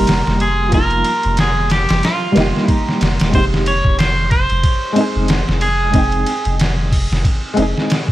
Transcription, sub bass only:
Already playing: F1
0.27 F1
1.25 F1
1.90 F1
2.36 F1
3.01 F1
3.20 D#1
3.34 F1
3.85 F1
4.51 F1
5.16 F1
5.48 F1
6.46 F1
7.11 F1
7.57 F1

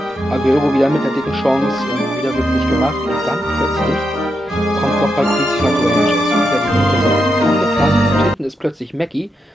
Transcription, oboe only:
0.00 G4
0.17 G#4
0.90 A#4
1.25 G#4
1.79 C5
1.98 D5
2.34 C5
3.06 A#4
3.42 A#4
3.77 G4
4.48 G#4
5.23 F5
5.58 D5
6.67 C5
7.41 A#4

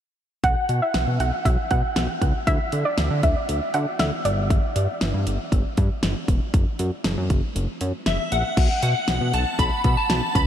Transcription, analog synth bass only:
0.44 B1
0.69 B2
0.95 B1
1.07 B2
1.20 B1
1.45 B1
1.71 B2
1.96 B1
2.22 C#2
2.47 D2
2.73 D3
2.98 D2
3.11 D3
3.23 D2
3.49 D2
3.74 D3
4.00 D2
4.25 G1
4.76 G2
5.01 G1
5.14 G2
5.27 G1
5.52 G1
5.78 G2
6.03 G1
6.28 E1
6.54 F#1
6.79 F#2
7.05 F#1
7.17 F#2
7.30 F#1
7.56 F#1
7.81 F#2
8.06 F#1
8.32 A#1
8.57 B1
8.83 B2
9.08 B1
9.21 B2
9.34 B1
9.59 B1
9.85 B2
10.10 B1
10.35 C#2

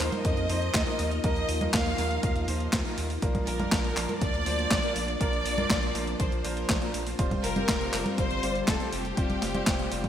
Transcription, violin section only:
Already playing: C5
0.25 D#5
1.24 D#5
1.74 F5
3.47 A#4
4.22 D5
5.21 D5
6.20 C5
6.45 A#4
7.44 A#4
8.18 C5
8.68 A4
8.93 G4

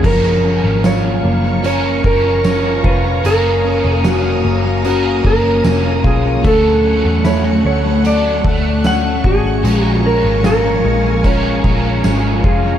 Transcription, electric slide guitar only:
0.06 A#4
0.86 C#5
1.66 C#5
2.06 A#4
2.86 B4
3.26 A#4
4.06 F#4
4.86 F#4
5.26 A#4
6.07 G#4
6.47 A4
7.27 C#5
7.66 C#5
8.07 D5
8.87 F#5
9.26 G#4
9.85 F#4
10.06 A#4
10.46 A#4
11.26 C#5
12.46 G#4

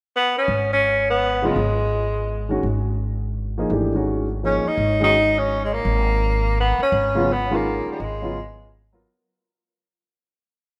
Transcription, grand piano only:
1.42 C#3 F#3 B3 F4
2.49 D#3 G#3 C#4 F#4
3.58 F3 A#3 D#4 G#4
3.71 E3 A3 D4 G4
3.93 D#3 G#3 C#4 F#4
4.43 F3 A#3 D#4 G#4
5.00 D#3 G#3 C#4 F#4
7.15 C#3 F#3 B3 F4
7.50 D#3 G#3 C#4 F4
8.22 C#3 F#3 B3 F4
8.93 F#3 B3 F4 A#4

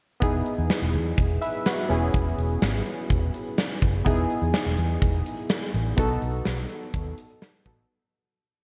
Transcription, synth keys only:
0.20 B3 D#4 E4 G#4
1.42 B4 E5
1.66 F#4 B4
1.89 B3 C#4 E4 G#4
4.05 B3 D#4 E4 G#4
5.97 B3 D#4 F#4 A4
7.65 B3 D#4 F#4 A4

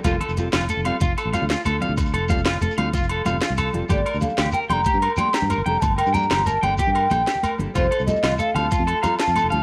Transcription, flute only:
3.90 D5
4.21 F5
4.53 G5
4.69 A#5 C6
5.17 C6
5.34 A#5
5.66 A#5
5.81 A5
5.98 G5
6.14 A#5
6.47 A5
6.64 G5
6.79 G5
7.75 C5
8.06 D#5
8.39 F5
8.55 A5
9.03 A#5
9.20 A5
9.51 A5

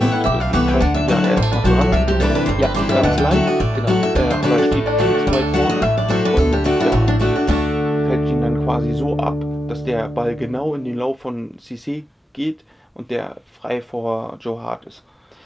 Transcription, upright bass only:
0.26 B1
0.54 C2
0.81 D2
1.37 A1
1.64 B1
1.92 C2
2.48 G1
3.03 D2
3.60 A1
4.15 D2
4.71 A1
5.27 D2
5.82 A1
6.37 D2
6.92 A1
7.48 D2

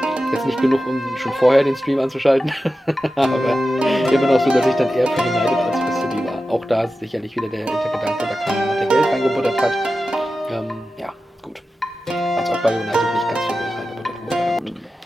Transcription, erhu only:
Already playing: C5
0.18 C5
0.35 A#4
0.60 C5
3.24 C5
3.78 D#5
4.05 F5
4.45 G5
4.61 D#5
5.02 D#5
5.14 F5
5.44 D#5
5.72 C5
7.70 D#5
8.24 F5
8.49 G5
8.90 A#5
9.04 F5
9.43 F5
9.58 G5
9.85 F5
10.13 D#5
12.08 F5
12.66 G5
12.94 A#5
13.36 C6
13.51 G5
14.27 G5
14.33 F5

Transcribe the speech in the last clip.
Jetzt nicht genug, um schon vorher den Stream anzuschalten, aber immer noch so, dass ich dann eher für United als für City war. Auch da ist sicherlich wieder der Hintergedanke, da kam jemand, der Geld reingebuttert hat. Ähm, ja, gut. Als ob bei United nicht ganz viel Geld reingebuttert wurde, aber gut.